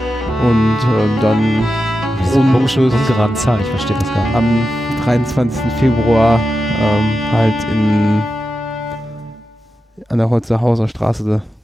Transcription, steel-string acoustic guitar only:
0.00 0.27 B3 medium
0.00 0.26 D4 medium
0.00 0.27 F#4 medium
0.00 0.28 B4 medium
0.27 0.71 D2 medium
0.27 0.71 A2 medium
0.27 0.69 D3 medium
0.27 0.72 A3 medium
0.27 0.70 D4 medium
0.27 0.72 F#4 medium
0.70 0.95 D3 medium
0.70 0.93 A3 medium
0.70 0.94 D4 medium
0.70 0.93 F#4 medium
0.94 1.13 D3 soft
0.94 1.14 A3 soft
0.94 1.13 D4 soft
0.94 1.14 F#4 medium
1.14 1.39 D3 medium
1.14 1.38 A3 medium
1.14 1.39 D4 medium
1.14 1.37 F#4 medium
1.38 1.58 D3 soft
1.38 1.58 A3 soft
1.38 1.58 D4 soft
1.38 1.58 F#4 soft
1.58 2.02 A2 medium
1.58 2.00 G3 medium
1.58 2.02 C#4 medium
1.58 2.02 E4 medium
1.58 2.03 G4 medium
2.02 2.27 G3 medium
2.02 2.27 C#4 medium
2.02 2.26 E4 medium
2.02 2.25 G4 medium
2.26 2.45 C#4 soft
2.26 2.46 E4 soft
2.26 2.46 G4 medium
2.46 2.70 G3 medium
2.46 2.71 C#4 medium
2.46 2.70 E4 medium
2.46 2.69 G4 medium
2.70 2.91 C#4 soft
2.70 2.90 E4 soft
2.70 2.90 G4 soft
2.90 3.34 D2 medium
2.90 3.34 A2 medium
2.90 3.35 D3 medium
2.90 3.36 A3 medium
2.90 3.35 D4 medium
2.90 3.37 F#4 medium
3.35 3.77 D3 medium
3.35 3.79 A3 medium
3.35 3.78 D4 medium
3.35 3.80 F#4 medium
3.78 4.02 D3 medium
3.78 4.01 A3 medium
3.78 4.02 D4 medium
3.78 4.00 F#4 medium
4.02 4.21 D3 soft
4.02 4.21 A3 soft
4.02 4.21 D4 soft
4.02 4.22 F#4 medium
4.21 4.66 D2 medium
4.21 4.66 A2 medium
4.21 4.65 D3 medium
4.21 4.66 A3 medium
4.21 4.65 D4 medium
4.21 4.67 F#4 medium
4.65 4.90 D3 medium
4.65 4.89 A3 medium
4.65 4.90 D4 medium
4.65 4.88 F#4 medium
4.89 5.08 D3 medium
4.89 5.10 A3 soft
4.89 5.09 D4 medium
4.89 5.09 F#4 soft
5.09 5.56 D3 medium
5.09 5.60 A3 medium
5.09 5.58 D4 medium
5.09 5.62 F#4 medium
5.50 9.28 D2 medium
5.50 9.31 A2 medium
5.56 9.34 D3 medium
5.56 9.36 D4 medium
5.61 9.39 A3 medium
5.61 9.40 F#4 medium

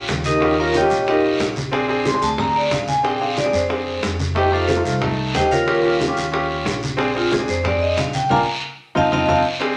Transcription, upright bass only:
0.09 0.85 D#2 medium
0.91 1.37 A#1 medium
1.40 2.17 A#1 medium
2.21 2.68 D2 medium
2.71 3.48 A#1 medium
3.53 3.99 F2 medium
4.03 4.80 F2 loud
4.85 5.31 C2 medium
5.35 6.11 D#2 medium
6.17 6.63 D#2 medium
6.65 7.42 A#1 medium
7.48 7.94 F2 medium
7.97 8.28 A#1 loud
8.30 8.43 A#1 loud
8.96 9.08 F2 loud
9.12 9.24 F2 loud
9.28 9.40 F2 medium

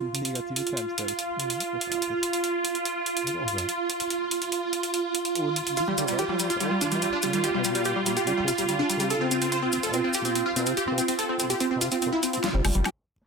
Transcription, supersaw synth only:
5.77 5.82 F4 loud
5.87 5.93 G3 medium
5.98 6.03 G3 medium
6.08 6.14 G3 medium
6.19 6.24 G4 medium
6.29 6.34 G3 medium
6.40 6.45 G3 medium
6.50 6.55 F4 loud
6.60 6.66 G3 medium
6.71 6.76 G3 medium
6.81 6.86 D4 medium
6.92 6.97 G3 medium
7.02 7.07 G3 medium
7.13 7.18 D4 loud
7.23 7.28 G3 medium
7.33 7.39 G3 medium
7.44 7.49 G4 loud
7.54 7.59 G3 medium
7.65 7.70 G3 medium
7.75 7.80 G3 medium
7.85 7.91 G4 medium
7.96 8.01 G3 medium
8.06 8.11 G3 medium
8.17 8.22 G4 medium
8.27 8.32 G3 medium
8.38 8.43 G3 medium
8.48 8.53 F4 medium
8.58 8.64 G3 medium
8.69 8.74 G3 medium
8.79 8.84 D4 loud
8.90 8.95 G3 medium
9.00 9.05 G3 medium
9.10 9.16 A4 loud
9.21 9.26 C4 medium
9.31 9.36 C4 medium
9.42 9.47 C4 medium
9.52 9.57 C5 medium
9.62 9.68 C4 medium
9.73 9.78 C4 medium
9.83 9.89 A4 medium
9.94 9.99 C4 medium
10.04 10.09 C4 medium
10.15 10.20 G4 medium
10.25 10.30 C4 medium
10.35 10.41 C4 medium
10.46 10.51 F4 loud
10.56 10.61 C4 medium
10.67 10.72 C4 medium
10.77 10.82 G4 medium
10.87 10.93 C4 medium
10.98 11.03 C4 medium
11.08 11.13 C4 medium
11.19 11.24 A4 medium
11.29 11.34 C4 medium
11.40 11.45 C4 medium
11.50 11.55 G4 medium
11.60 11.66 C4 medium
11.71 11.76 C4 medium
11.81 11.86 F4 medium
11.92 11.97 C4 medium
12.02 12.07 C4 medium
12.12 12.18 E4 loud
12.23 12.28 C4 medium
12.33 12.39 C4 medium
12.44 12.49 F4 loud
12.54 12.59 G3 medium
12.65 12.70 G3 medium
12.75 12.80 G3 medium
12.85 12.91 G4 medium

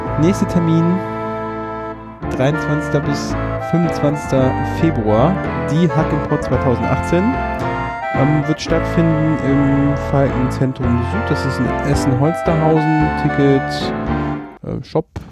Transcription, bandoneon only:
0.00 1.92 E4 medium
0.00 1.92 A4 medium
2.52 3.01 A#4 medium
2.52 3.02 D5 medium
3.07 3.19 D5 medium
3.07 3.19 F5 medium
3.32 3.56 C#5 medium
3.32 3.56 E5 medium
3.59 4.08 E5 medium
3.59 4.09 G5 medium
4.13 4.37 F5 medium
4.13 4.37 A5 medium
4.40 4.76 G5 medium
4.40 4.80 A#5 medium
4.80 4.92 D5 medium
4.80 4.92 F5 medium
5.08 5.32 E5 medium
5.08 5.32 G5 medium
5.35 5.46 D5 medium
5.35 5.48 F5 medium
5.47 5.71 B4 medium
5.47 5.71 E5 medium
5.75 5.86 B4 medium
5.75 5.86 D5 medium
5.89 6.25 A4 medium
5.89 6.25 C#5 medium
6.28 6.40 B4 medium
6.28 6.41 D5 medium
6.42 6.47 C#5 medium
6.42 6.48 E5 medium
6.55 6.67 C5 medium
6.55 6.67 F5 medium
6.82 7.58 F5 medium
6.82 7.58 A5 medium
7.63 8.00 F5 medium
7.63 8.03 A#5 medium
8.02 8.39 E5 medium
8.02 8.39 G5 medium
8.42 8.55 D5 medium
8.42 8.54 F5 medium
8.71 10.28 C#5 medium
8.71 10.27 E5 medium
11.12 11.62 A#4 medium
11.12 11.66 D5 medium
11.67 11.92 D5 medium
11.67 11.92 F5 medium
11.96 12.07 B4 medium
11.96 12.08 E5 medium
12.23 12.72 E5 medium
12.23 12.71 G5 medium
12.75 13.25 F#5 medium
12.75 13.24 A5 loud
13.28 13.78 D5 medium
13.28 13.78 F#5 medium

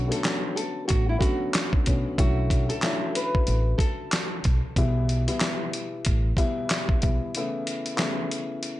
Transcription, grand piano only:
0.07 1.12 D3 medium
0.07 1.12 F#3 medium
0.07 1.12 A3 medium
0.07 1.12 B3 medium
0.07 1.13 C#4 medium
1.18 1.80 D3 medium
1.18 1.80 F#3 medium
1.18 1.80 A3 medium
1.18 1.81 B3 medium
1.18 1.81 C#4 loud
1.86 2.16 D3 medium
1.86 2.16 F#3 medium
1.86 2.16 A3 medium
1.86 2.17 B3 medium
1.86 2.17 C#4 medium
2.17 2.78 D3 medium
2.17 2.78 F#3 medium
2.17 2.78 A3 medium
2.17 2.79 C#4 medium
2.17 2.79 E4 loud
2.83 4.33 D3 medium
2.83 4.33 F#3 medium
2.83 4.34 A3 medium
2.83 4.34 C#4 medium
2.83 4.34 E4 loud
4.77 5.23 B2 medium
4.77 5.23 E3 medium
4.77 5.24 G3 medium
4.77 5.24 B3 medium
4.77 5.24 E4 loud
5.27 6.30 B2 medium
5.27 6.30 E3 medium
5.27 6.30 G3 medium
5.27 6.31 B3 medium
5.27 6.31 E4 loud
6.37 6.98 B2 medium
6.37 6.98 E3 medium
6.37 6.98 G3 medium
6.37 6.98 B3 medium
6.37 6.98 E4 loud
7.01 7.32 B2 medium
7.01 7.32 E3 medium
7.01 7.32 G3 medium
7.01 7.32 B3 medium
7.01 7.32 E4 medium
7.36 7.95 C#3 medium
7.36 7.95 E3 medium
7.36 7.95 A3 medium
7.36 7.95 B3 medium
7.36 7.96 E4 medium
7.96 8.80 C#3 loud
7.96 8.80 E3 medium
7.96 8.80 A3 medium
7.96 8.80 B3 medium
7.96 8.80 E4 loud

